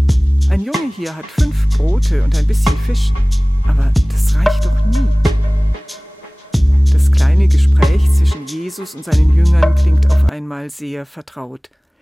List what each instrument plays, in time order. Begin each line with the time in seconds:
Already playing: sub bass C#2
0.09 kick, shaker
0.41 shaker
0.73 cross-stick, shaker
1.06 shaker
1.38 sub bass G#1, kick, shaker
1.71 shaker
2.03 shaker
2.34 shaker
2.66 kick, cross-stick, shaker
3.17 sub bass F#1
3.32 shaker
3.64 sub bass G#1
3.96 sub bass G#1, kick, shaker
4.28 shaker
4.46 low woodblock
4.61 shaker
4.93 shaker
5.25 kick, cross-stick, shaker
5.89 shaker
6.54 sub bass C#2, kick, shaker
6.86 shaker
7.18 shaker
7.51 shaker
7.82 kick, cross-stick, shaker
8.48 shaker
9.12 sub bass C#2, kick, shaker
9.45 shaker
9.63 low woodblock
9.77 shaker
10.10 shaker